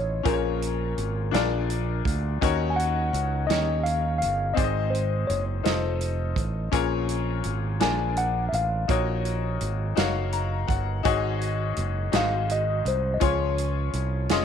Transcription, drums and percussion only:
0.26 kick loud
0.26 closed hi-hat medium
0.62 closed hi-hat soft
0.98 closed hi-hat soft
1.34 snare loud
1.34 closed hi-hat medium
1.70 closed hi-hat soft
2.05 kick medium
2.05 closed hi-hat medium
2.42 kick medium
2.42 closed hi-hat medium
2.79 closed hi-hat soft
3.14 closed hi-hat soft
3.50 snare loud
3.50 closed hi-hat medium
3.86 closed hi-hat soft
4.22 closed hi-hat medium
4.57 kick medium
4.57 closed hi-hat medium
4.94 closed hi-hat soft
5.30 closed hi-hat soft
5.65 snare loud
5.65 closed hi-hat medium
6.01 closed hi-hat medium
6.36 kick medium
6.36 closed hi-hat soft
6.73 kick medium
6.73 closed hi-hat medium
7.09 closed hi-hat soft
7.44 closed hi-hat soft
7.80 snare loud
7.80 closed hi-hat medium
8.17 closed hi-hat soft
8.53 closed hi-hat medium
8.89 kick medium
8.89 closed hi-hat medium
9.25 closed hi-hat soft
9.61 closed hi-hat soft
9.97 snare loud
9.97 closed hi-hat medium
10.32 closed hi-hat soft
10.69 kick medium
10.69 closed hi-hat soft
11.05 kick loud
11.05 closed hi-hat medium
11.41 closed hi-hat soft
11.76 closed hi-hat soft
12.13 snare loud
12.13 closed hi-hat medium
12.49 closed hi-hat medium
12.86 closed hi-hat medium
13.21 kick medium
13.21 closed hi-hat medium
13.58 closed hi-hat soft
13.93 closed hi-hat soft
14.29 snare loud
14.29 closed hi-hat medium

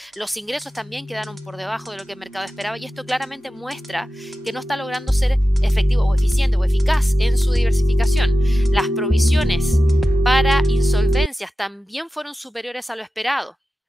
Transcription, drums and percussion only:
0.13 closed hi-hat soft
0.61 closed hi-hat soft
0.75 closed hi-hat soft
1.23 closed hi-hat soft
1.37 closed hi-hat soft
1.86 closed hi-hat soft
1.99 closed hi-hat soft
2.47 closed hi-hat soft
2.61 closed hi-hat soft
3.09 closed hi-hat soft
3.22 closed hi-hat soft
3.71 closed hi-hat soft
3.85 closed hi-hat soft
4.33 closed hi-hat soft
4.46 closed hi-hat soft
4.94 closed hi-hat soft
5.08 closed hi-hat soft
5.56 closed hi-hat soft
5.70 closed hi-hat soft
6.18 closed hi-hat soft
6.32 closed hi-hat soft
6.80 closed hi-hat soft
6.94 closed hi-hat soft
7.42 closed hi-hat soft
7.55 closed hi-hat soft
8.04 closed hi-hat soft
8.17 closed hi-hat soft
8.65 closed hi-hat soft
8.79 closed hi-hat soft
9.28 closed hi-hat soft
9.41 closed hi-hat soft
9.89 closed hi-hat soft
10.03 kick loud
10.03 closed hi-hat soft
10.51 closed hi-hat soft
10.65 closed hi-hat soft
11.13 closed hi-hat soft

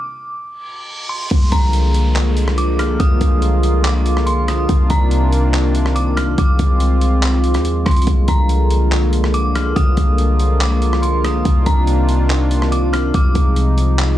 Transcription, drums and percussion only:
1.31 kick loud
1.31 closed hi-hat medium
1.52 kick loud
1.52 closed hi-hat medium
1.73 closed hi-hat medium
1.94 closed hi-hat medium
2.16 clap loud
2.16 closed hi-hat medium
2.37 closed hi-hat medium
2.48 cross-stick loud
2.58 closed hi-hat medium
2.79 cross-stick loud
2.79 closed hi-hat medium
3.00 kick loud
3.00 closed hi-hat medium
3.21 kick loud
3.21 closed hi-hat medium
3.42 closed hi-hat medium
3.63 closed hi-hat medium
3.85 clap loud
3.85 closed hi-hat medium
4.06 closed hi-hat medium
4.17 cross-stick loud
4.27 closed hi-hat medium
4.48 cross-stick loud
4.48 closed hi-hat medium
4.69 kick loud
4.69 closed hi-hat medium
4.90 kick loud
4.90 closed hi-hat medium
5.11 closed hi-hat medium
5.32 closed hi-hat medium
5.54 clap loud
5.54 closed hi-hat medium
5.75 closed hi-hat medium
5.86 cross-stick loud
5.96 closed hi-hat medium
6.17 cross-stick loud
6.17 closed hi-hat medium
6.38 kick loud
6.38 closed hi-hat medium
6.59 kick loud
6.59 closed hi-hat medium
6.80 closed hi-hat medium
7.01 closed hi-hat medium
7.23 clap loud
7.23 closed hi-hat medium
7.44 closed hi-hat medium
7.54 cross-stick loud
7.54 closed hi-hat medium
7.65 closed hi-hat medium
7.86 kick loud
7.86 cross-stick loud
7.86 closed hi-hat soft
7.91 closed hi-hat medium
7.96 closed hi-hat medium
8.02 closed hi-hat medium
8.07 kick loud
8.07 closed hi-hat medium
8.28 kick loud
8.28 closed hi-hat medium
8.49 closed hi-hat medium
8.70 closed hi-hat medium
8.92 clap loud
8.92 closed hi-hat medium
9.13 closed hi-hat medium
9.24 cross-stick loud
9.34 closed hi-hat medium
9.55 cross-stick loud
9.55 closed hi-hat medium
9.76 kick loud
9.76 closed hi-hat medium
9.97 kick loud
9.97 closed hi-hat medium
10.18 closed hi-hat medium
10.39 closed hi-hat medium
10.61 clap loud
10.61 closed hi-hat medium
10.82 closed hi-hat medium
10.93 cross-stick loud
11.03 closed hi-hat medium
11.24 cross-stick loud
11.24 closed hi-hat medium
11.45 kick loud
11.45 closed hi-hat medium
11.66 kick loud
11.66 closed hi-hat medium
11.87 closed hi-hat medium
12.09 closed hi-hat medium
12.30 clap loud
12.30 closed hi-hat medium
12.51 closed hi-hat medium
12.62 cross-stick loud
12.72 closed hi-hat medium
12.93 cross-stick loud
12.93 closed hi-hat medium
13.14 kick loud
13.14 closed hi-hat medium
13.35 kick loud
13.35 closed hi-hat medium
13.56 closed hi-hat medium
13.78 closed hi-hat medium
13.99 clap loud
13.99 closed hi-hat medium

